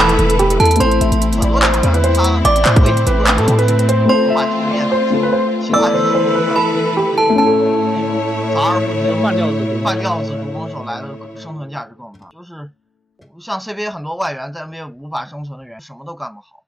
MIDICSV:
0, 0, Header, 1, 7, 480
1, 0, Start_track
1, 0, Key_signature, 0, "minor"
1, 0, Tempo, 410959
1, 940, Time_signature, 4, 2, 24, 8
1, 15870, End_track
2, 0, Start_track
2, 0, Title_t, "Synth bell"
2, 0, Program_c, 0, 98
2, 0, Note_on_c, 0, 83, 77
2, 655, Note_off_c, 0, 83, 0
2, 701, Note_on_c, 0, 81, 92
2, 929, Note_off_c, 0, 81, 0
2, 937, Note_on_c, 0, 84, 100
2, 1852, Note_off_c, 0, 84, 0
2, 2861, Note_on_c, 0, 86, 92
2, 3774, Note_off_c, 0, 86, 0
2, 4781, Note_on_c, 0, 84, 101
2, 5694, Note_off_c, 0, 84, 0
2, 6701, Note_on_c, 0, 88, 108
2, 7614, Note_off_c, 0, 88, 0
2, 7658, Note_on_c, 0, 83, 71
2, 8336, Note_off_c, 0, 83, 0
2, 8381, Note_on_c, 0, 81, 84
2, 8609, Note_off_c, 0, 81, 0
2, 8622, Note_on_c, 0, 81, 84
2, 10015, Note_off_c, 0, 81, 0
2, 15870, End_track
3, 0, Start_track
3, 0, Title_t, "Grand piano"
3, 0, Program_c, 1, 0
3, 0, Note_on_c, 1, 69, 84
3, 433, Note_off_c, 1, 69, 0
3, 460, Note_on_c, 1, 67, 85
3, 685, Note_off_c, 1, 67, 0
3, 702, Note_on_c, 1, 69, 86
3, 926, Note_off_c, 1, 69, 0
3, 941, Note_on_c, 1, 72, 102
3, 1165, Note_off_c, 1, 72, 0
3, 1182, Note_on_c, 1, 76, 70
3, 1633, Note_off_c, 1, 76, 0
3, 1660, Note_on_c, 1, 74, 71
3, 1885, Note_off_c, 1, 74, 0
3, 1901, Note_on_c, 1, 72, 77
3, 2246, Note_off_c, 1, 72, 0
3, 2265, Note_on_c, 1, 71, 81
3, 2372, Note_off_c, 1, 71, 0
3, 2381, Note_on_c, 1, 72, 83
3, 2605, Note_off_c, 1, 72, 0
3, 2862, Note_on_c, 1, 74, 109
3, 3086, Note_off_c, 1, 74, 0
3, 3099, Note_on_c, 1, 72, 78
3, 3322, Note_off_c, 1, 72, 0
3, 3340, Note_on_c, 1, 72, 88
3, 3565, Note_off_c, 1, 72, 0
3, 3582, Note_on_c, 1, 71, 81
3, 3927, Note_off_c, 1, 71, 0
3, 3949, Note_on_c, 1, 69, 80
3, 4173, Note_off_c, 1, 69, 0
3, 4187, Note_on_c, 1, 71, 85
3, 4519, Note_off_c, 1, 71, 0
3, 4540, Note_on_c, 1, 72, 81
3, 4764, Note_off_c, 1, 72, 0
3, 4782, Note_on_c, 1, 72, 96
3, 5006, Note_off_c, 1, 72, 0
3, 5024, Note_on_c, 1, 76, 85
3, 5474, Note_off_c, 1, 76, 0
3, 5503, Note_on_c, 1, 74, 66
3, 5726, Note_off_c, 1, 74, 0
3, 5743, Note_on_c, 1, 72, 86
3, 6087, Note_off_c, 1, 72, 0
3, 6109, Note_on_c, 1, 71, 81
3, 6214, Note_off_c, 1, 71, 0
3, 6221, Note_on_c, 1, 72, 79
3, 6445, Note_off_c, 1, 72, 0
3, 6697, Note_on_c, 1, 74, 104
3, 6923, Note_off_c, 1, 74, 0
3, 6940, Note_on_c, 1, 72, 74
3, 7162, Note_off_c, 1, 72, 0
3, 7179, Note_on_c, 1, 72, 71
3, 7404, Note_off_c, 1, 72, 0
3, 7421, Note_on_c, 1, 71, 79
3, 7645, Note_off_c, 1, 71, 0
3, 7661, Note_on_c, 1, 69, 80
3, 8112, Note_off_c, 1, 69, 0
3, 8139, Note_on_c, 1, 67, 81
3, 8364, Note_off_c, 1, 67, 0
3, 8382, Note_on_c, 1, 69, 83
3, 8603, Note_off_c, 1, 69, 0
3, 8621, Note_on_c, 1, 69, 82
3, 10014, Note_off_c, 1, 69, 0
3, 15870, End_track
4, 0, Start_track
4, 0, Title_t, "String section"
4, 0, Program_c, 2, 48
4, 0, Note_on_c, 2, 52, 87
4, 0, Note_on_c, 2, 64, 76
4, 0, Note_on_c, 2, 69, 78
4, 0, Note_on_c, 2, 71, 96
4, 921, Note_off_c, 2, 69, 0
4, 921, Note_off_c, 2, 71, 0
4, 922, Note_off_c, 2, 52, 0
4, 922, Note_off_c, 2, 64, 0
4, 942, Note_on_c, 2, 57, 81
4, 942, Note_on_c, 2, 60, 76
4, 942, Note_on_c, 2, 64, 89
4, 4743, Note_off_c, 2, 64, 0
4, 4783, Note_on_c, 2, 65, 92
4, 6655, Note_off_c, 2, 57, 0
4, 6655, Note_off_c, 2, 60, 0
4, 6683, Note_off_c, 2, 65, 0
4, 6701, Note_on_c, 2, 71, 93
4, 6702, Note_on_c, 2, 64, 73
4, 6702, Note_on_c, 2, 69, 75
4, 6703, Note_on_c, 2, 52, 81
4, 8602, Note_off_c, 2, 52, 0
4, 8602, Note_off_c, 2, 64, 0
4, 8602, Note_off_c, 2, 69, 0
4, 8602, Note_off_c, 2, 71, 0
4, 8620, Note_on_c, 2, 45, 81
4, 8620, Note_on_c, 2, 64, 76
4, 8621, Note_on_c, 2, 57, 70
4, 8621, Note_on_c, 2, 73, 86
4, 13348, Note_off_c, 2, 45, 0
4, 13348, Note_off_c, 2, 57, 0
4, 13348, Note_off_c, 2, 64, 0
4, 13348, Note_off_c, 2, 73, 0
4, 15870, End_track
5, 0, Start_track
5, 0, Title_t, "Grand piano"
5, 0, Program_c, 3, 0
5, 0, Control_c, 3, 64, 127
5, 0, Note_on_c, 3, 57, 63
5, 0, Note_on_c, 3, 59, 59
5, 0, Note_on_c, 3, 64, 60
5, 0, Note_on_c, 3, 69, 76
5, 874, Note_off_c, 3, 57, 0
5, 892, Note_on_c, 3, 57, 70
5, 894, Note_off_c, 3, 59, 0
5, 911, Note_off_c, 3, 64, 0
5, 925, Note_on_c, 3, 60, 58
5, 928, Note_off_c, 3, 69, 0
5, 957, Control_c, 3, 64, 0
5, 957, Note_on_c, 3, 64, 59
5, 990, Note_on_c, 3, 69, 72
5, 1129, Control_c, 3, 64, 127
5, 4709, Note_off_c, 3, 57, 0
5, 4726, Note_off_c, 3, 60, 0
5, 4734, Note_on_c, 3, 57, 62
5, 4742, Note_off_c, 3, 64, 0
5, 4759, Note_off_c, 3, 69, 0
5, 4766, Note_on_c, 3, 60, 60
5, 4797, Control_c, 3, 64, 0
5, 4799, Note_on_c, 3, 65, 57
5, 4832, Note_on_c, 3, 69, 68
5, 4974, Control_c, 3, 64, 127
5, 5933, Note_off_c, 3, 57, 0
5, 5949, Note_off_c, 3, 60, 0
5, 5958, Note_on_c, 3, 57, 52
5, 5966, Note_off_c, 3, 65, 0
5, 5975, Note_on_c, 3, 60, 47
5, 5983, Note_off_c, 3, 69, 0
5, 5990, Note_on_c, 3, 65, 49
5, 6007, Note_on_c, 3, 69, 56
5, 6635, Note_off_c, 3, 57, 0
5, 6653, Note_on_c, 3, 57, 60
5, 6685, Note_on_c, 3, 59, 56
5, 6698, Note_off_c, 3, 60, 0
5, 6705, Note_off_c, 3, 65, 0
5, 6714, Note_off_c, 3, 69, 0
5, 6715, Control_c, 3, 64, 0
5, 6718, Note_on_c, 3, 64, 57
5, 6751, Note_on_c, 3, 69, 72
5, 6917, Control_c, 3, 64, 127
5, 8505, Note_off_c, 3, 57, 0
5, 8523, Note_on_c, 3, 57, 78
5, 8574, Note_off_c, 3, 59, 0
5, 8588, Note_on_c, 3, 61, 71
5, 8591, Note_off_c, 3, 64, 0
5, 8608, Note_off_c, 3, 69, 0
5, 8635, Control_c, 3, 64, 0
5, 8654, Note_on_c, 3, 64, 68
5, 8719, Note_on_c, 3, 69, 84
5, 8859, Control_c, 3, 64, 127
5, 14117, Note_off_c, 3, 57, 0
5, 14150, Note_off_c, 3, 61, 0
5, 14182, Note_off_c, 3, 64, 0
5, 14215, Note_off_c, 3, 69, 0
5, 15395, Control_c, 3, 64, 0
5, 15870, End_track
6, 0, Start_track
6, 0, Title_t, "808-style bass"
6, 0, Program_c, 4, 38
6, 0, Note_on_c, 4, 28, 110
6, 201, Note_off_c, 4, 28, 0
6, 220, Note_on_c, 4, 28, 105
6, 681, Note_off_c, 4, 28, 0
6, 700, Note_on_c, 4, 40, 102
6, 931, Note_off_c, 4, 40, 0
6, 941, Note_on_c, 4, 33, 111
6, 1171, Note_off_c, 4, 33, 0
6, 1180, Note_on_c, 4, 33, 102
6, 1303, Note_off_c, 4, 33, 0
6, 1308, Note_on_c, 4, 33, 109
6, 1547, Note_on_c, 4, 31, 98
6, 1565, Note_off_c, 4, 33, 0
6, 1655, Note_off_c, 4, 31, 0
6, 1661, Note_on_c, 4, 33, 105
6, 2122, Note_off_c, 4, 33, 0
6, 2141, Note_on_c, 4, 40, 106
6, 2832, Note_off_c, 4, 40, 0
6, 2861, Note_on_c, 4, 33, 114
6, 3091, Note_off_c, 4, 33, 0
6, 3102, Note_on_c, 4, 45, 102
6, 3562, Note_off_c, 4, 45, 0
6, 3582, Note_on_c, 4, 33, 108
6, 3949, Note_on_c, 4, 45, 100
6, 3967, Note_off_c, 4, 33, 0
6, 4056, Note_off_c, 4, 45, 0
6, 4063, Note_on_c, 4, 45, 105
6, 4753, Note_off_c, 4, 45, 0
6, 15870, End_track
7, 0, Start_track
7, 0, Title_t, "Drums"
7, 108, Note_on_c, 9, 42, 53
7, 220, Note_off_c, 9, 42, 0
7, 220, Note_on_c, 9, 42, 45
7, 337, Note_off_c, 9, 42, 0
7, 347, Note_on_c, 9, 42, 74
7, 460, Note_off_c, 9, 42, 0
7, 460, Note_on_c, 9, 42, 71
7, 577, Note_off_c, 9, 42, 0
7, 588, Note_on_c, 9, 42, 61
7, 701, Note_off_c, 9, 42, 0
7, 701, Note_on_c, 9, 42, 47
7, 765, Note_off_c, 9, 42, 0
7, 765, Note_on_c, 9, 42, 57
7, 828, Note_off_c, 9, 42, 0
7, 828, Note_on_c, 9, 42, 64
7, 885, Note_off_c, 9, 42, 0
7, 885, Note_on_c, 9, 42, 76
7, 941, Note_off_c, 9, 42, 0
7, 941, Note_on_c, 9, 42, 84
7, 1058, Note_off_c, 9, 42, 0
7, 1069, Note_on_c, 9, 42, 51
7, 1181, Note_off_c, 9, 42, 0
7, 1181, Note_on_c, 9, 42, 82
7, 1298, Note_off_c, 9, 42, 0
7, 1309, Note_on_c, 9, 42, 61
7, 1422, Note_off_c, 9, 42, 0
7, 1422, Note_on_c, 9, 42, 74
7, 1538, Note_off_c, 9, 42, 0
7, 1549, Note_on_c, 9, 42, 49
7, 1661, Note_off_c, 9, 42, 0
7, 1661, Note_on_c, 9, 42, 80
7, 1778, Note_off_c, 9, 42, 0
7, 1901, Note_on_c, 9, 39, 103
7, 1901, Note_on_c, 9, 42, 60
7, 2018, Note_off_c, 9, 39, 0
7, 2018, Note_off_c, 9, 42, 0
7, 2029, Note_on_c, 9, 42, 55
7, 2141, Note_off_c, 9, 42, 0
7, 2141, Note_on_c, 9, 42, 72
7, 2258, Note_off_c, 9, 42, 0
7, 2268, Note_on_c, 9, 42, 46
7, 2380, Note_off_c, 9, 42, 0
7, 2380, Note_on_c, 9, 42, 68
7, 2497, Note_off_c, 9, 42, 0
7, 2508, Note_on_c, 9, 42, 61
7, 2621, Note_off_c, 9, 42, 0
7, 2621, Note_on_c, 9, 42, 72
7, 2738, Note_off_c, 9, 42, 0
7, 2861, Note_on_c, 9, 42, 89
7, 2978, Note_off_c, 9, 42, 0
7, 2988, Note_on_c, 9, 42, 51
7, 3101, Note_on_c, 9, 39, 97
7, 3102, Note_off_c, 9, 42, 0
7, 3102, Note_on_c, 9, 42, 78
7, 3218, Note_off_c, 9, 39, 0
7, 3218, Note_off_c, 9, 42, 0
7, 3228, Note_on_c, 9, 42, 60
7, 3229, Note_on_c, 9, 36, 92
7, 3341, Note_off_c, 9, 42, 0
7, 3341, Note_on_c, 9, 42, 73
7, 3346, Note_off_c, 9, 36, 0
7, 3458, Note_off_c, 9, 42, 0
7, 3469, Note_on_c, 9, 42, 48
7, 3582, Note_off_c, 9, 42, 0
7, 3582, Note_on_c, 9, 42, 79
7, 3699, Note_off_c, 9, 42, 0
7, 3822, Note_on_c, 9, 39, 103
7, 3822, Note_on_c, 9, 42, 64
7, 3939, Note_off_c, 9, 39, 0
7, 3939, Note_off_c, 9, 42, 0
7, 3949, Note_on_c, 9, 42, 54
7, 4062, Note_off_c, 9, 42, 0
7, 4062, Note_on_c, 9, 42, 71
7, 4179, Note_off_c, 9, 42, 0
7, 4190, Note_on_c, 9, 42, 46
7, 4301, Note_off_c, 9, 42, 0
7, 4301, Note_on_c, 9, 42, 66
7, 4418, Note_off_c, 9, 42, 0
7, 4429, Note_on_c, 9, 42, 60
7, 4542, Note_off_c, 9, 42, 0
7, 4542, Note_on_c, 9, 42, 70
7, 4659, Note_off_c, 9, 42, 0
7, 15870, End_track
0, 0, End_of_file